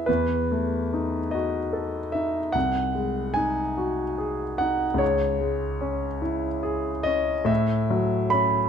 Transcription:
0.00 0.10 E4 soft
0.00 0.10 G#4 soft
0.00 0.06 B4 soft
0.00 0.10 E5 medium
0.06 2.52 E2 soft
0.06 1.33 B4 medium
0.51 1.18 A3 soft
0.93 1.59 D#4 soft
1.31 1.99 F#4 soft
1.31 2.13 D#5 medium
1.73 2.38 A4 soft
2.12 2.55 D#4 soft
2.12 2.54 E5 medium
2.52 4.97 C2 soft
2.52 3.35 F#5 medium
2.95 3.61 G#3 soft
3.34 4.02 D#4 soft
3.34 4.59 G#5 medium
3.77 4.44 F#4 soft
4.18 4.84 G#4 soft
4.58 5.01 D#4 soft
4.58 5.00 F#5 medium
4.94 7.42 C#2 medium
4.98 6.20 C#5 medium
5.41 6.05 G#3 soft
5.81 6.46 C#4 soft
6.22 6.89 E4 soft
6.63 7.32 G#4 soft
7.03 7.49 C#4 soft
7.03 7.48 D#5 medium
7.45 8.69 A2 medium
7.45 8.32 E5 medium
7.90 8.57 F#3 soft
8.30 8.69 C#4 soft
8.30 8.69 B5 medium

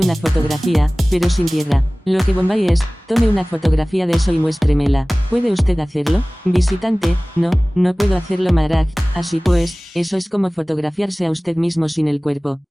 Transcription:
0.02 open hi-hat loud
0.02 mid tom medium
0.02 shaker medium
0.15 closed hi-hat medium
0.15 shaker soft
0.26 kick loud
0.26 clap loud
0.26 closed hi-hat soft
0.26 shaker soft
0.39 mid tom medium
0.39 high conga medium
0.39 shaker soft
0.51 open hi-hat loud
0.51 shaker medium
0.63 closed hi-hat medium
0.63 high conga medium
0.63 shaker soft
0.75 kick loud
0.75 closed hi-hat soft
0.75 shaker soft
0.88 shaker soft
0.99 kick medium
0.99 open hi-hat loud
0.99 shaker medium
1.12 closed hi-hat medium
1.12 shaker soft
1.23 kick loud
1.23 clap loud
1.23 shaker soft
1.36 shaker soft
1.47 open hi-hat loud
1.47 shaker medium
1.60 closed hi-hat medium
1.60 shaker soft
1.72 kick loud
2.20 kick loud
2.20 clap loud
2.68 kick loud
2.81 clap soft
3.17 kick loud
3.17 clap loud
3.65 kick loud
4.14 kick loud
4.14 clap loud
4.62 kick loud
4.86 kick medium
5.10 kick loud
5.10 clap loud
5.59 kick loud
6.07 kick loud
6.07 clap loud
6.56 kick loud
6.68 clap soft
7.04 kick loud
7.04 clap loud
7.52 kick loud
8.01 kick loud
8.01 clap loud
8.49 kick loud
8.73 kick medium
8.97 kick loud
8.97 clap loud
9.46 kick loud
9.46 crash medium

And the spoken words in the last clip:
una fotografía, pero sin tierra. Lo que Bombay es, tome una fotografía de eso y muéstremela. ¿Puede usted hacerlo? Visitante, no, no puedo hacerlo Maharaj, así pues, eso es como fotografiarse a usted mismo sin el cuerpo.